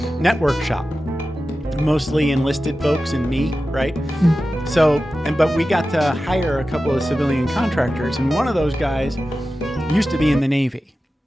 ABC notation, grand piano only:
X:1
M:4/4
L:1/8
Q:1/4=207
K:G#phr
V:1 name="Grand piano"
[B,,B,B] [D,DE]2 [D,DE]2 [D,DE]2 [A,,A,A]- | [A,,A,A] [C,CD]2 [^B,,^B,^B]2 [D,DF]2 [C,Cc] | [C,Cc] [E,EG]2 [E,EG]2 [E,EG]2 [C,Cc]- | [C,Cc] [E,EG]2 [C,Cc]2 [=G,=G^A]2 [B,,B,B] |
[B,,B,B]2 [B,,B,B] [D,DF]2 [B,,B,B]2 [A,,A,A]- | [A,,A,A] [C,CE]2 [A,,A,A]2 [D,DF]2 [B,,B,B] | [B,,B,B]2 [B,,B,B] [D,DE]2 [B,,B,B]2 [C,Cc]- | [C,Cc] [=G,=G^A]2 [C,Cc]2 [G,GA]2 [B,,B,B] |
[B,,B,B]2 [B,,B,B] [D,DF]2 [B,,B,B]2 [B,,B,B] |]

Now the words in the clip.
network shop, mostly enlisted folks and me, right? Hmm. So, and but we got to hire a couple of civilian contractors, and one of those guys used to be in the Navy,